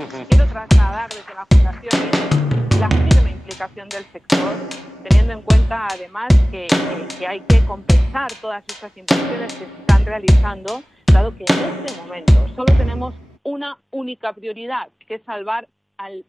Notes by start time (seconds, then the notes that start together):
0.32 kick, closed hi-hat
0.71 kick, closed hi-hat
1.11 closed hi-hat
1.51 kick, closed hi-hat
1.91 snare, closed hi-hat
2.13 snare
2.31 closed hi-hat, high tom
2.51 mid tom
2.71 closed hi-hat, mid tom
2.91 floor tom
3.11 kick, closed hi-hat
3.51 closed hi-hat
3.91 closed hi-hat
4.30 snare, closed hi-hat
4.71 closed hi-hat
5.11 kick, closed hi-hat
5.50 kick, closed hi-hat
5.90 closed hi-hat
6.30 kick, closed hi-hat
6.69 snare, closed hi-hat
7.10 closed hi-hat
7.50 kick, closed hi-hat
7.90 kick, closed hi-hat
8.29 closed hi-hat
8.69 closed hi-hat
9.09 snare, closed hi-hat
9.49 closed hi-hat
9.89 kick, closed hi-hat
10.28 kick, closed hi-hat
10.68 closed hi-hat
11.08 kick, closed hi-hat
11.47 snare, closed hi-hat
11.88 closed hi-hat
12.28 kick, closed hi-hat
12.68 kick, floor tom